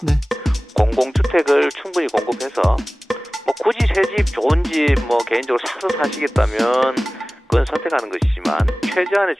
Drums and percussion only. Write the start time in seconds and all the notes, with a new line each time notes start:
0.08 kick, open hi-hat, shaker
0.23 closed hi-hat, shaker
0.31 cross-stick, shaker
0.46 kick, snare, closed hi-hat, shaker
0.55 open hi-hat, shaker
0.69 shaker
0.78 kick, closed hi-hat, shaker
0.92 snare, shaker
1.01 open hi-hat, shaker
1.16 kick, closed hi-hat, shaker
1.24 cross-stick, shaker
1.39 closed hi-hat, shaker
1.48 open hi-hat, high woodblock, shaker
1.62 high woodblock, shaker
1.71 closed hi-hat, shaker
1.85 shaker
1.94 open hi-hat, shaker
2.09 closed hi-hat, shaker
2.17 cross-stick, shaker
2.32 snare, closed hi-hat, shaker
2.40 open hi-hat, shaker
2.55 closed hi-hat, shaker
2.64 kick, closed hi-hat, shaker
2.78 snare, shaker
2.87 open hi-hat, shaker
3.02 closed hi-hat, shaker
3.10 cross-stick, shaker
3.25 closed hi-hat, shaker
3.34 open hi-hat, high woodblock, shaker
3.48 high woodblock, shaker
3.57 closed hi-hat, shaker
3.72 shaker
3.80 kick, open hi-hat, shaker
3.95 closed hi-hat, shaker
4.04 cross-stick, shaker
4.18 kick, snare, closed hi-hat, shaker
4.27 open hi-hat, shaker
4.41 shaker
4.50 kick, closed hi-hat, shaker
4.65 snare, shaker
4.73 open hi-hat, shaker
4.88 kick, closed hi-hat, shaker
4.96 cross-stick, snare, shaker
5.11 open hi-hat, shaker
5.20 open hi-hat, high woodblock, shaker
5.34 high woodblock, shaker
5.43 closed hi-hat, shaker
5.57 shaker
5.66 open hi-hat, shaker
5.81 closed hi-hat, shaker
5.89 cross-stick, shaker
6.04 snare, closed hi-hat, shaker
6.13 open hi-hat, shaker
6.27 closed hi-hat, shaker
6.36 kick, closed hi-hat, crash
6.59 snare, open hi-hat
6.74 closed hi-hat
6.82 cross-stick
6.97 snare, closed hi-hat
7.06 open hi-hat, high woodblock
7.20 high woodblock
7.29 closed hi-hat
7.52 kick, open hi-hat
7.67 closed hi-hat
7.75 cross-stick
7.90 closed hi-hat
7.99 open hi-hat
8.13 closed hi-hat
8.22 kick, closed hi-hat
8.45 snare, open hi-hat
8.60 kick, closed hi-hat
8.68 cross-stick
8.83 snare, closed hi-hat
8.92 open hi-hat, high woodblock
9.06 high woodblock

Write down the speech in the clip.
네. 공공주택을 충분히 공급해서 뭐 굳이 새집 좋은 집뭐 개인적으로 사서 사시겠다면 그건 선택하는 것이지만 최저한의